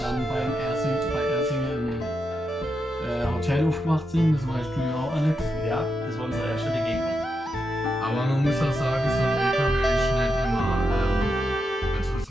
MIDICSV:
0, 0, Header, 1, 6, 480
1, 0, Start_track
1, 0, Tempo, 614125
1, 1562, Time_signature, 7, 3, 24, 8
1, 9571, End_track
2, 0, Start_track
2, 0, Title_t, "Celesta"
2, 0, Program_c, 0, 8
2, 3743, Note_on_c, 0, 76, 50
2, 5295, Note_off_c, 0, 76, 0
2, 6140, Note_on_c, 0, 79, 69
2, 6819, Note_off_c, 0, 79, 0
2, 8525, Note_on_c, 0, 77, 54
2, 9571, Note_off_c, 0, 77, 0
2, 9571, End_track
3, 0, Start_track
3, 0, Title_t, "Soprano saxophone"
3, 0, Program_c, 1, 64
3, 24, Note_on_c, 1, 79, 88
3, 142, Note_on_c, 1, 77, 89
3, 154, Note_off_c, 1, 79, 0
3, 378, Note_on_c, 1, 76, 91
3, 390, Note_off_c, 1, 77, 0
3, 849, Note_off_c, 1, 76, 0
3, 863, Note_on_c, 1, 74, 90
3, 1361, Note_off_c, 1, 74, 0
3, 1575, Note_on_c, 1, 76, 76
3, 1903, Note_off_c, 1, 76, 0
3, 1940, Note_on_c, 1, 74, 80
3, 2043, Note_off_c, 1, 74, 0
3, 2059, Note_on_c, 1, 72, 79
3, 2541, Note_on_c, 1, 65, 64
3, 2552, Note_off_c, 1, 72, 0
3, 3082, Note_off_c, 1, 65, 0
3, 3257, Note_on_c, 1, 69, 69
3, 3365, Note_off_c, 1, 69, 0
3, 3500, Note_on_c, 1, 71, 76
3, 3949, Note_off_c, 1, 71, 0
3, 3980, Note_on_c, 1, 74, 73
3, 4219, Note_on_c, 1, 76, 85
3, 4231, Note_off_c, 1, 74, 0
3, 4760, Note_off_c, 1, 76, 0
3, 4936, Note_on_c, 1, 74, 88
3, 5183, Note_on_c, 1, 76, 100
3, 5195, Note_off_c, 1, 74, 0
3, 5658, Note_on_c, 1, 79, 90
3, 5669, Note_off_c, 1, 76, 0
3, 5834, Note_on_c, 1, 83, 69
3, 5846, Note_off_c, 1, 79, 0
3, 5895, Note_on_c, 1, 81, 104
3, 5907, Note_off_c, 1, 83, 0
3, 6430, Note_off_c, 1, 81, 0
3, 6614, Note_on_c, 1, 74, 91
3, 6851, Note_on_c, 1, 76, 93
3, 6863, Note_off_c, 1, 74, 0
3, 7331, Note_on_c, 1, 79, 104
3, 7343, Note_off_c, 1, 76, 0
3, 7446, Note_off_c, 1, 79, 0
3, 7451, Note_on_c, 1, 74, 83
3, 7556, Note_off_c, 1, 74, 0
3, 7688, Note_on_c, 1, 76, 102
3, 8167, Note_on_c, 1, 79, 96
3, 8179, Note_off_c, 1, 76, 0
3, 8288, Note_on_c, 1, 67, 84
3, 8300, Note_off_c, 1, 79, 0
3, 8527, Note_on_c, 1, 71, 98
3, 8539, Note_off_c, 1, 67, 0
3, 8772, Note_on_c, 1, 69, 93
3, 8784, Note_off_c, 1, 71, 0
3, 9571, Note_off_c, 1, 69, 0
3, 9571, End_track
4, 0, Start_track
4, 0, Title_t, "Viola"
4, 0, Program_c, 2, 41
4, 0, Note_on_c, 2, 69, 106
4, 1563, Note_off_c, 2, 69, 0
4, 1571, Note_on_c, 2, 69, 97
4, 2988, Note_off_c, 2, 69, 0
4, 3257, Note_on_c, 2, 64, 72
4, 6576, Note_off_c, 2, 64, 0
4, 6606, Note_on_c, 2, 67, 113
4, 8194, Note_off_c, 2, 67, 0
4, 8218, Note_on_c, 2, 69, 61
4, 8280, Note_on_c, 2, 67, 99
4, 8292, Note_off_c, 2, 69, 0
4, 9571, Note_off_c, 2, 67, 0
4, 9571, End_track
5, 0, Start_track
5, 0, Title_t, "Harp"
5, 0, Program_c, 3, 46
5, 0, Note_on_c, 3, 60, 81
5, 0, Note_on_c, 3, 65, 60
5, 0, Note_on_c, 3, 69, 62
5, 122, Note_off_c, 3, 65, 0
5, 125, Note_on_c, 3, 65, 53
5, 366, Note_on_c, 3, 62, 67
5, 834, Note_off_c, 3, 69, 0
5, 838, Note_on_c, 3, 69, 60
5, 1076, Note_off_c, 3, 62, 0
5, 1079, Note_on_c, 3, 62, 59
5, 1321, Note_on_c, 3, 67, 55
5, 1560, Note_off_c, 3, 60, 0
5, 1563, Note_on_c, 3, 60, 66
5, 1801, Note_off_c, 3, 65, 0
5, 1805, Note_on_c, 3, 65, 54
5, 2041, Note_off_c, 3, 60, 0
5, 2044, Note_on_c, 3, 60, 62
5, 2527, Note_off_c, 3, 69, 0
5, 2530, Note_on_c, 3, 69, 64
5, 2770, Note_off_c, 3, 60, 0
5, 2773, Note_on_c, 3, 60, 55
5, 3014, Note_off_c, 3, 65, 0
5, 3017, Note_on_c, 3, 65, 60
5, 3161, Note_off_c, 3, 67, 0
5, 3253, Note_on_c, 3, 59, 70
5, 3267, Note_off_c, 3, 62, 0
5, 3300, Note_off_c, 3, 60, 0
5, 3497, Note_on_c, 3, 64, 57
5, 3544, Note_off_c, 3, 65, 0
5, 3736, Note_off_c, 3, 59, 0
5, 3739, Note_on_c, 3, 59, 65
5, 4217, Note_off_c, 3, 69, 0
5, 4220, Note_on_c, 3, 69, 56
5, 4459, Note_on_c, 3, 62, 55
5, 4699, Note_on_c, 3, 67, 58
5, 4933, Note_off_c, 3, 59, 0
5, 4936, Note_on_c, 3, 59, 74
5, 5172, Note_off_c, 3, 64, 0
5, 5175, Note_on_c, 3, 64, 63
5, 5414, Note_off_c, 3, 59, 0
5, 5417, Note_on_c, 3, 59, 67
5, 5884, Note_off_c, 3, 69, 0
5, 5887, Note_on_c, 3, 69, 61
5, 6121, Note_off_c, 3, 62, 0
5, 6124, Note_on_c, 3, 62, 66
5, 6363, Note_off_c, 3, 67, 0
5, 6366, Note_on_c, 3, 67, 67
5, 6596, Note_off_c, 3, 59, 0
5, 6599, Note_on_c, 3, 59, 83
5, 6835, Note_off_c, 3, 64, 0
5, 6838, Note_on_c, 3, 64, 59
5, 7077, Note_off_c, 3, 59, 0
5, 7080, Note_on_c, 3, 59, 72
5, 7557, Note_off_c, 3, 67, 0
5, 7560, Note_on_c, 3, 67, 71
5, 7603, Note_off_c, 3, 69, 0
5, 7800, Note_off_c, 3, 59, 0
5, 7803, Note_on_c, 3, 59, 70
5, 8038, Note_off_c, 3, 67, 0
5, 8041, Note_on_c, 3, 67, 70
5, 8279, Note_on_c, 3, 60, 96
5, 8312, Note_off_c, 3, 62, 0
5, 8326, Note_off_c, 3, 59, 0
5, 8520, Note_on_c, 3, 65, 68
5, 8567, Note_off_c, 3, 64, 0
5, 8754, Note_off_c, 3, 60, 0
5, 8757, Note_on_c, 3, 60, 80
5, 9239, Note_off_c, 3, 67, 0
5, 9242, Note_on_c, 3, 67, 83
5, 9486, Note_off_c, 3, 60, 0
5, 9489, Note_on_c, 3, 60, 70
5, 9571, Note_off_c, 3, 60, 0
5, 9571, Note_off_c, 3, 65, 0
5, 9571, Note_off_c, 3, 67, 0
5, 9571, End_track
6, 0, Start_track
6, 0, Title_t, "Upright bass"
6, 0, Program_c, 4, 32
6, 0, Note_on_c, 4, 38, 80
6, 338, Note_off_c, 4, 38, 0
6, 361, Note_on_c, 4, 33, 77
6, 814, Note_off_c, 4, 33, 0
6, 845, Note_on_c, 4, 38, 82
6, 1561, Note_off_c, 4, 38, 0
6, 1561, Note_on_c, 4, 41, 82
6, 2014, Note_off_c, 4, 41, 0
6, 2043, Note_on_c, 4, 36, 75
6, 2500, Note_off_c, 4, 36, 0
6, 2528, Note_on_c, 4, 41, 82
6, 3227, Note_off_c, 4, 41, 0
6, 3257, Note_on_c, 4, 33, 80
6, 3712, Note_off_c, 4, 33, 0
6, 3737, Note_on_c, 4, 40, 78
6, 3965, Note_off_c, 4, 40, 0
6, 4219, Note_on_c, 4, 33, 80
6, 4909, Note_off_c, 4, 33, 0
6, 4933, Note_on_c, 4, 33, 88
6, 5387, Note_off_c, 4, 33, 0
6, 5416, Note_on_c, 4, 40, 91
6, 5641, Note_off_c, 4, 40, 0
6, 5887, Note_on_c, 4, 33, 77
6, 6573, Note_off_c, 4, 33, 0
6, 6599, Note_on_c, 4, 28, 93
6, 7053, Note_off_c, 4, 28, 0
6, 7078, Note_on_c, 4, 35, 85
6, 7306, Note_off_c, 4, 35, 0
6, 7561, Note_on_c, 4, 28, 96
6, 8248, Note_off_c, 4, 28, 0
6, 8277, Note_on_c, 4, 29, 95
6, 8730, Note_off_c, 4, 29, 0
6, 8763, Note_on_c, 4, 36, 98
6, 8988, Note_off_c, 4, 36, 0
6, 9238, Note_on_c, 4, 29, 91
6, 9571, Note_off_c, 4, 29, 0
6, 9571, End_track
0, 0, End_of_file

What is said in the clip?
dann beim Ersing, bei Ersingen im äh, Hotel aufgewacht sind. Das weißt du ja auch, Alex. Ja, das war unsere erste Begegnung. Aber man muss auch sagen, so ein LKW ist nicht immer, ähm, also das